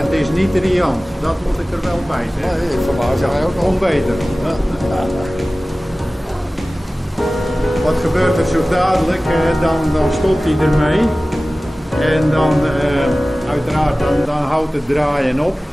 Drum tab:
CC |----------------|----------------|----------------|x---------------|
HH |x-x-x-x-x-x-x-x-|x-x-x-x-x-x-x-x-|x-xxx-x-x-x-x-xx|x-x-x-x-x-x-x-x-|
SD |----o-------o---|----o-------o---|----o-------o-o-|----o-------o-o-|
FT |----------------|----------------|----------------|-------o-----o-o|
BD |o---o---o---o---|o---o---o---o---|o---o---o---o---|o---o---o---o-o-|

CC |----------------|----------------|
HH |x-x-x-x-x-x-x-x-|x-x-x-x-x-x-x-x-|
SD |----o-------o-o-|----o-------o-o-|
FT |-------o-----o-o|-------o-----o-o|
BD |----o---o---o---|o---o---o---o-o-|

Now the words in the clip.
het is niet riant. Dat moet ik er wel bij zeggen. Nee, ik verbaas mij ook al. Kon beter. Wat gebeurt er zo dadelijk? Eh, dan, dan stopt hij ermee. En dan, eh, uiteraard, dan, dan houdt het draaien op.